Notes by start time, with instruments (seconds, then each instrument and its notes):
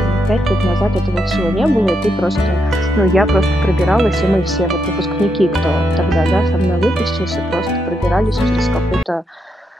Already playing: fingered electric bass G1, nylon-string guitar G2, grand piano B3 G4 D5, clean electric guitar B4
0.25 nylon-string guitar B3
0.46 fingered electric bass G1, clean electric guitar D5
0.60 nylon-string guitar G3, clean electric guitar D5
0.96 nylon-string guitar G4
1.17 clean electric guitar E5
1.31 nylon-string guitar G2, clean electric guitar E5
1.66 nylon-string guitar D4
1.88 clean electric guitar D5
2.02 nylon-string guitar G3
2.35 fingered electric bass D2, nylon-string guitar D3, grand piano D4 F#4
2.39 grand piano E5
2.73 nylon-string guitar D3, clean electric guitar B4
3.08 nylon-string guitar A3
3.29 fingered electric bass D2, clean electric guitar D5
3.43 nylon-string guitar E3, clean electric guitar D5
3.79 nylon-string guitar F#4
4.00 clean electric guitar E5
4.13 nylon-string guitar D3, clean electric guitar E5
4.49 nylon-string guitar D4
4.70 clean electric guitar D5
4.83 nylon-string guitar E3
5.19 nylon-string guitar A3
5.53 fingered electric bass E2, nylon-string guitar E3, grand piano D4 G4, clean electric guitar B4
5.57 grand piano D5
5.63 grand piano E5
5.91 nylon-string guitar B3
6.12 fingered electric bass E2, clean electric guitar G4
6.26 nylon-string guitar B3, clean electric guitar B4
6.61 nylon-string guitar G4
6.83 clean electric guitar B4
6.96 nylon-string guitar E3, clean electric guitar D5
7.31 nylon-string guitar D4, grand piano E5
7.53 clean electric guitar B4
7.67 nylon-string guitar B3, grand piano G5
8.02 fingered electric bass G1, nylon-string guitar B3, grand piano B5
8.35 fingered electric bass A1, nylon-string guitar A3, grand piano B3 A4 C#5, cello B3
8.58 clean electric guitar A4
8.74 nylon-string guitar C#4
8.94 fingered electric bass A1, cello A3, clean electric guitar C#5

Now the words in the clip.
пять лет назад этого всего не было, и ты просто, ну, я просто пробиралась, и мы все, вот выпускники, кто тогда, да, со мной выпустился, просто пробирались через какой-то